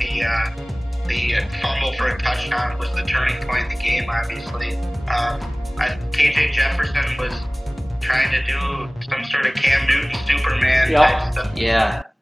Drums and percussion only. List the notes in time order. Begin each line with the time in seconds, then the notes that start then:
0.10 closed hi-hat
0.22 kick, closed hi-hat
0.34 closed hi-hat
0.45 closed hi-hat
0.58 snare, closed hi-hat
0.69 kick, snare, closed hi-hat
0.81 closed hi-hat
0.93 closed hi-hat, open hi-hat
1.05 closed hi-hat
1.16 kick, closed hi-hat
1.28 closed hi-hat
1.40 closed hi-hat
1.52 snare, closed hi-hat
1.63 kick, snare, closed hi-hat
1.76 closed hi-hat
1.87 closed hi-hat
1.99 closed hi-hat, high woodblock
2.11 kick, closed hi-hat, shaker
2.23 closed hi-hat
2.34 closed hi-hat, open hi-hat, shaker
2.46 closed hi-hat, shaker
2.58 kick, snare, clap, closed hi-hat, shaker
2.70 closed hi-hat
2.81 closed hi-hat, open hi-hat, shaker
2.94 closed hi-hat, high woodblock, shaker
3.05 kick, closed hi-hat, shaker
3.17 closed hi-hat
3.29 snare, closed hi-hat, open hi-hat, high woodblock, shaker
3.41 snare, closed hi-hat, shaker
3.52 kick, snare, clap, closed hi-hat, shaker
3.65 clap, closed hi-hat
3.75 closed hi-hat, open hi-hat, shaker
3.88 closed hi-hat, shaker
4.00 kick, closed hi-hat, shaker
4.12 closed hi-hat
4.23 closed hi-hat, open hi-hat, shaker
4.35 snare, closed hi-hat, shaker
4.47 kick, snare, clap, closed hi-hat, shaker
4.59 closed hi-hat
4.71 open hi-hat, shaker
4.83 closed hi-hat, shaker
4.94 kick, closed hi-hat, shaker
5.06 closed hi-hat
5.18 closed hi-hat, open hi-hat, shaker
5.29 snare, closed hi-hat, shaker
5.41 kick, snare, clap, closed hi-hat, shaker
5.54 closed hi-hat
5.65 closed hi-hat, open hi-hat, shaker
5.77 closed hi-hat, high woodblock, shaker
5.89 kick, closed hi-hat, shaker
6.01 closed hi-hat
6.12 closed hi-hat, open hi-hat, shaker
6.25 closed hi-hat, shaker
6.36 kick, snare, clap, closed hi-hat, shaker
6.48 closed hi-hat
6.59 closed hi-hat, open hi-hat, shaker
6.72 closed hi-hat, high woodblock, shaker
6.83 kick, closed hi-hat, shaker
6.95 closed hi-hat
7.07 snare, closed hi-hat, open hi-hat, high woodblock, shaker
7.19 snare, closed hi-hat, shaker
7.30 kick, snare, clap, closed hi-hat, shaker
7.43 clap, closed hi-hat
7.54 closed hi-hat, open hi-hat, shaker
7.66 closed hi-hat, shaker
7.78 kick, closed hi-hat, shaker
7.90 closed hi-hat
8.01 snare, closed hi-hat, open hi-hat, shaker
8.07 snare, closed hi-hat
8.13 snare, clap, closed hi-hat, shaker
8.19 snare, closed hi-hat
8.25 kick, snare, clap, closed hi-hat, shaker
8.37 closed hi-hat
8.48 open hi-hat, shaker
8.61 closed hi-hat, high woodblock, shaker
9.43 snare
9.55 snare
9.67 kick, closed hi-hat, crash, shaker
9.79 closed hi-hat, mid tom, shaker
9.90 closed hi-hat, open hi-hat, high woodblock, shaker
10.03 closed hi-hat, shaker
10.14 kick, snare, clap, closed hi-hat, shaker
10.26 snare, closed hi-hat
10.38 snare, closed hi-hat, open hi-hat, shaker
10.50 closed hi-hat, mid tom, shaker
10.61 kick, closed hi-hat, shaker
10.73 closed hi-hat, mid tom, shaker
10.85 snare, closed hi-hat, open hi-hat, shaker
10.97 snare, closed hi-hat, shaker
11.08 kick, snare, clap, closed hi-hat, shaker
11.21 clap, closed hi-hat, mid tom
11.32 closed hi-hat, open hi-hat, shaker
11.44 snare, closed hi-hat, shaker
11.56 kick, closed hi-hat, shaker
11.68 snare, closed hi-hat, mid tom, shaker
11.79 kick, closed hi-hat, open hi-hat, high woodblock, shaker
11.91 snare, clap, closed hi-hat, shaker